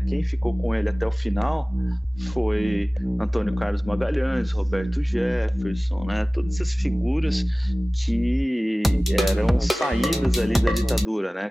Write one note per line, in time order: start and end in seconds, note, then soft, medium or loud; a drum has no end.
0.00 2.02 B1 medium
2.04 8.42 B1 medium
8.85 9.69 B1 loud
8.85 kick loud
8.85 closed hi-hat medium
9.06 closed hi-hat medium
9.18 snare soft
9.18 closed hi-hat medium
9.27 closed hi-hat medium
9.49 kick loud
9.70 snare loud
9.70 closed hi-hat medium
9.82 cross-stick medium
9.91 10.54 B1 loud
10.04 cross-stick medium
10.04 closed hi-hat medium
10.13 closed hi-hat medium
10.25 kick medium
10.34 open hi-hat loud
10.55 11.05 B1 loud
10.55 kick loud
10.55 closed hi-hat medium
10.67 cross-stick medium
10.77 closed hi-hat medium
10.89 closed hi-hat medium
10.98 closed hi-hat medium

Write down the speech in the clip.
Quem ficou com ele até o final foi Antônio Carlos Magalhães, Roberto Jefferson, né? Todas essas figuras que eram saídas ali da ditadura, né?